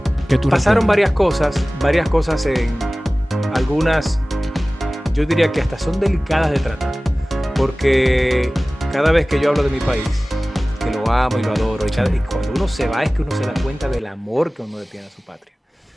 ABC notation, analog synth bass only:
X:1
M:4/4
L:1/8
Q:1/4=120
K:Ab
V:1 name="Analog synth bass" clef=bass
D,, D,, D,, D,, D,, A,,, D,, D,, | A,,, A,,, A,,, A,,, A,,, A,, A,,, A,,, | A,,, A,,, A,,, A,,, A,,, A,, A,,, A,,, | D,, D,, D,, D,, D,, A,,, D,, D,, |
D,, D,, D,, D,, D,, D,, D,, A,,, | A,,, A,,, A,,, A,,, A,,, A,, A,,, A,,, | A,,, A,,, A,,, A,,, A,,, A,, A,,, A,,, |]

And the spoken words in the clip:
Que tú Pasaron varias cosas, varias cosas en algunas, yo diría que hasta son delicadas de tratar, porque cada vez que yo hablo de mi país, que lo amo y lo adoro, y, cuando uno se va es que uno se da cuenta del amor que uno tiene a su patria.